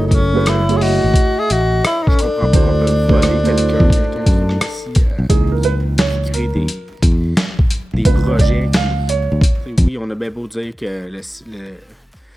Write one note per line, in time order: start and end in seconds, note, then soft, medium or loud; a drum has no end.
0.00 0.99 F#1 loud
0.00 0.18 A3 medium
0.00 0.18 E4 medium
0.00 0.19 F#4 medium
0.00 0.19 G#4 medium
0.00 0.19 C#5 medium
0.06 0.15 D#4 medium
0.06 0.11 B4 medium
0.11 0.50 C#4 medium
0.11 0.47 A4 medium
0.11 kick medium
0.11 closed hi-hat medium
0.33 0.58 A3 medium
0.33 0.58 E4 medium
0.33 0.58 F#4 medium
0.33 0.59 G#4 medium
0.33 0.59 B4 medium
0.46 0.78 E4 medium
0.46 0.76 C#5 medium
0.46 cross-stick loud
0.46 closed hi-hat medium
0.68 1.73 A3 medium
0.68 1.73 E4 medium
0.68 1.74 F#4 medium
0.68 1.74 G#4 medium
0.68 1.74 C#5 medium
0.68 closed hi-hat soft
0.74 0.84 G#4 medium
0.74 0.80 E5 medium
0.80 1.40 F#4 loud
0.80 1.38 D#5 medium
0.80 open hi-hat medium
1.04 1.15 G#1 medium
1.14 kick medium
1.14 closed hi-hat medium
1.37 1.53 G#4 medium
1.37 1.50 E5 medium
1.48 1.81 A1 medium
1.48 1.85 F#4 medium
1.48 1.84 D#5 medium
1.48 closed hi-hat medium
1.82 1.99 C#5 medium
1.82 cross-stick loud
1.82 closed hi-hat medium
1.86 2.05 E4 medium
1.99 2.09 D#4 medium
1.99 2.06 B4 soft
2.06 2.23 C#4 medium
2.06 2.16 A4 medium
2.06 kick medium
2.17 4.94 A4 medium
2.17 closed hi-hat medium
2.21 4.96 D4 medium
2.42 2.54 B1 medium
2.52 3.76 D2 medium
2.52 2.94 A3 medium
2.52 2.94 D4 medium
2.52 2.94 E4 medium
2.52 2.95 F#4 medium
2.52 2.95 C5 medium
2.52 kick loud
2.52 closed hi-hat medium
2.87 closed hi-hat medium
3.09 3.33 A3 medium
3.09 3.34 D4 medium
3.09 3.34 E4 medium
3.09 3.35 F#4 medium
3.09 3.35 C5 medium
3.09 kick medium
3.22 cross-stick medium
3.22 closed hi-hat medium
3.43 4.48 A3 medium
3.43 4.49 D4 medium
3.43 4.49 E4 medium
3.43 4.50 F#4 medium
3.43 4.50 C5 medium
3.43 closed hi-hat soft
3.58 closed hi-hat medium
3.80 3.91 E2 medium
3.80 kick medium
3.90 kick medium
3.90 closed hi-hat medium
4.15 muted fretless electric bass stroke soft
4.26 4.57 F#2 medium
4.26 kick medium
4.26 closed hi-hat medium
4.49 cross-stick soft
4.61 cross-stick medium
4.61 closed hi-hat medium
4.95 kick medium
4.95 closed hi-hat medium
5.18 5.29 B1 medium
5.29 6.52 C#2 medium
5.29 6.29 A#2 soft
5.29 6.29 E3 medium
5.29 6.29 D#4 medium
5.29 5.51 G#4 medium
5.29 kick loud
5.29 closed hi-hat medium
5.52 5.64 A#4 medium
5.63 5.72 B4 medium
5.63 closed hi-hat medium
5.98 6.31 C#5 medium
5.98 snare medium
5.98 closed hi-hat medium
6.34 6.98 A#4 medium
6.34 closed hi-hat medium
6.56 6.66 D#2 medium
6.68 closed hi-hat medium
7.02 7.33 E2 medium
7.02 kick medium
7.02 closed hi-hat medium
7.37 snare loud
7.37 closed hi-hat medium
7.59 kick medium
7.71 closed hi-hat medium
7.94 8.04 B1 medium
8.05 9.27 C#2 medium
8.05 9.89 F3 medium
8.05 9.89 B3 medium
8.05 9.89 D4 medium
8.05 8.29 B4 medium
8.05 kick loud
8.05 closed hi-hat medium
8.28 8.41 C#5 medium
8.39 8.76 D5 loud
8.39 kick medium
8.39 closed hi-hat medium
8.73 9.07 F5 medium
8.73 snare loud
8.73 closed hi-hat medium
9.09 9.74 C#5 loud
9.09 closed hi-hat medium
9.32 9.42 D2 medium
9.41 kick medium
9.41 closed hi-hat medium
9.78 9.89 F2 medium
9.78 kick medium
9.78 closed hi-hat medium